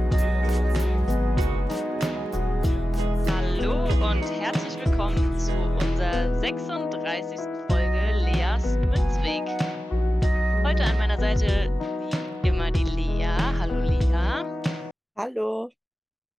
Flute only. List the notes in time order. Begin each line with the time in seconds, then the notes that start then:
0.11 D#5
0.62 D#5
7.69 D#5
8.21 F#5
8.97 G#5
9.46 F#5
10.22 D#5
10.73 D#5